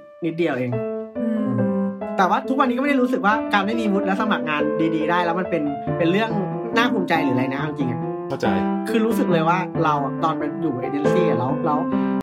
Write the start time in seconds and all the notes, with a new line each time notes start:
Already playing: D5
0.72 A3 E5
1.15 B3 D5
1.37 C4
1.58 G3 C5
2.01 G#3 E5
2.44 A3
2.66 B3
2.87 C4
3.30 D4 D5
3.38 E5
3.46 D5
3.54 E5
3.62 D5
3.70 E4 E5
3.79 D5
3.85 E5
3.94 D4 D5
4.03 E5
4.11 D5
4.17 B3 E5
4.26 D5
4.59 A3 C5
4.80 B4
5.01 C5
5.23 D5
5.45 E5
5.66 F5
5.87 D3 F4 D5
6.30 E3 E4
6.51 F3
6.72 C3 D4
7.15 C#3 F4 A5
7.58 D3
7.80 E3
8.01 F3
8.45 G3 E4 G5
8.88 A3
9.10 G3
9.31 E3
9.75 D3 D4
9.97 C4
10.18 D4
10.40 E4
10.62 F4
10.83 G4
11.04 E3 A3 C5
11.48 D3 B3
11.70 C4
11.92 C3 G3